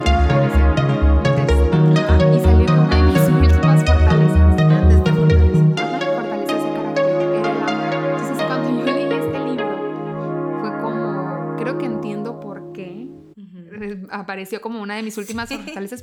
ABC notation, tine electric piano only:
X:1
M:4/4
L:1/16
Q:1/4=126
K:Db
V:1 name="Tine electric piano"
z2 [A,DEFB]4 z [A,DEFA]2 z [A,DEFA]4 [G,B,EGB]2 | z [G,B,EGB]2 z [G,B,EGB] z [G,B,EGc] z [G,B,EGd] z [G,B,EGB]6 | z2 [G,B,EGB]4 z [G,B,EGc]2 z [G,B,EGB]4- [G,B,EGB] z | [DEFA]4 z2 [DEFA]4 z2 [DEFA] z [DEFA] z |
[DEFB]4 z2 [DEFB]4 z2 [DEFA] z [DEFA] z | [DEFA]16- | [DEFA]16 |]